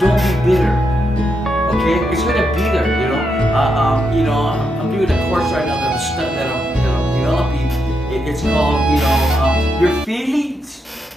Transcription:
<<
  \new Staff \with { instrumentName = "Fiddle" } { \time 3/4 \key e \mixolydian \tempo 4 = 107 r2. | r2. | r2. | e''8 gis''8 gis''8 fis''8 e''4 |
cis''4 b'4. r8 | e''8 gis''8 gis''8 fis''16 e''8. d''8 | }
  \new Staff \with { instrumentName = "Pedal steel guitar" } { \time 3/4 \key e \mixolydian gis''2~ gis''8 cis''8 | b'8 d''8 d''8 e''8 fis''8 e''8~ | e''2~ e''8 r8 | r2. |
r2. | r2. | }
  \new Staff \with { instrumentName = "Steel-string acoustic guitar" } { \time 3/4 \key e \mixolydian <e, b, e gis b gis'>4 <e gis b gis'>4 <e gis b gis'>4 | <d a e' fis'>4 <d a e' fis'>4 <d a e' fis'>8 <a e' fis'>8 | <d a e' fis'>4 <d a e' fis'>8 <a e' fis'>8 <d a e' fis'>8 <a e' fis'>8 | <e, b, e b e' gis'>4 <e b e' gis'>4 <e b e' gis'>4 |
<e, b, e b e' gis'>4 <e b e' gis'>4 <e b e' gis'>4 | <d fis a d' e'>4 <fis a d' e'>4 <fis a d' e'>8 <a d' e'>8 | }
  \new Staff \with { instrumentName = "Upright bass" } { \clef bass \time 3/4 \key e \mixolydian b,,2. | d,2. | a,,2. | e,2. |
b,,2. | d,2. | }
>>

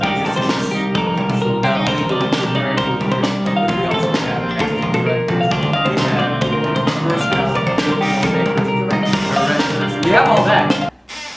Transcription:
<<
  \new Staff \with { instrumentName = "Clean electric guitar" } { \time 4/4 \key c \dorian \tempo 4 = 132 g'8 a'16 c''8 bes'16 g'8 a'16 bes'8 a'16 bes'8 g'16 ees''16 | c''8 ees''16 c''8 a'16 d''8 c''16 bes'8 c''16 d''8 c''16 f''16 | f'8 a'16 c''8 bes'16 g'8 a'16 bes'8 a'16 bes'8 a'16 f''16 | d''8 f''16 c''8 a'16 d''8 c''16 bes'8 c''16 d''8 c''16 f''16 |
g'8 bes'16 c''8 bes'16 g'8 a'16 bes'8 a'16 bes'8 g'16 ees''16 | d''8 f''16 d''8 bes'16 d''8 c''16 bes'8 c''16 d''8 c''16 f''16 | }
  \new Staff \with { instrumentName = "Clean electric guitar" } { \time 4/4 \key c \dorian << { <g ees' bes' d''>8 d''8 bes'8 ees'8 bes'4. c'16 ees'16 | bes'8 d''8 bes'8 ees'8 bes'4. ees'8 | f'8 a'8 f'8 c'16 d'16 f'2 | f'8 ees''8 f'8 c'8 f'2 |
bes'8 d''8 bes'8 ees'8 bes'4. ees'8 | bes'8 d''8 bes'8 f'8 bes'4. f'8 | } \\ { c4 g4. g4. | c4 g4. g4. | bes,4 bes4. f8 bes,8 c8 | d4 a4. a,8 ees8 d8 |
c4 g4. g4. | g,4 g4. d4. | } >> }
  \new Staff \with { instrumentName = "Fingered electric bass" } { \clef bass \time 4/4 \key c \dorian c,8 bes,,4 c,8 f,8 c,8 r8 c,8 | bes,,8 r16 c,16 bes,,8 c16 c16 c,8 r8 c,4 | bes,,8 a,,4 bes,,8 d,8 bes,,8 r8 bes,,8 | d,8 r16 d,16 c,8 d16 d16 d,8 r8 b,,4 |
c,8 bes,,4 c,8 f,8 c,8 r8 c,8 | g,,8 r16 g,,16 f,,8 g,16 g,16 g,,8 r8 g,,4 | }
  \new DrumStaff \with { instrumentName = "Drums" } \drummode { \time 4/4 <bd tomfh>8 tomfh16 tomfh16 sn16 tomfh8. <bd tomfh>8 tomfh16 <tomfh toml>16 r8 tomfh8 | <bd tomfh>16 tomfh16 tomfh16 tomfh16 sn16 <tomfh toml>16 toml8 <bd tomfh>8 tomfh16 <tomfh toml>16 sn8 tomfh8 | <bd tomfh>8 tomfh16 tomfh16 sn16 tomfh8. <bd tomfh>8 tomfh16 <tomfh toml>16 r8 tomfh8 | <bd tomfh>16 tomfh16 tomfh16 tomfh16 sn16 <tomfh toml>16 toml8 <bd tomfh>8 tomfh16 <tomfh toml>16 sn8 tomfh8 |
<bd tomfh>8 tomfh16 tomfh16 sn16 tomfh8. <bd tomfh>8 tomfh16 <tomfh toml>16 r8 tomfh8 | <bd tomfh>16 tomfh16 tomfh16 tomfh16 sn16 <tomfh toml>16 toml8 <bd tomfh>8 tomfh16 <tomfh toml>16 tommh16 toml16 sn16 tomfh16 | }
>>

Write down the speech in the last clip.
business. So not only will we prepare you here, but we also have casting directors. We have you know first Filmmakers. cal- field filmmakers, Directors. directors. We have all that.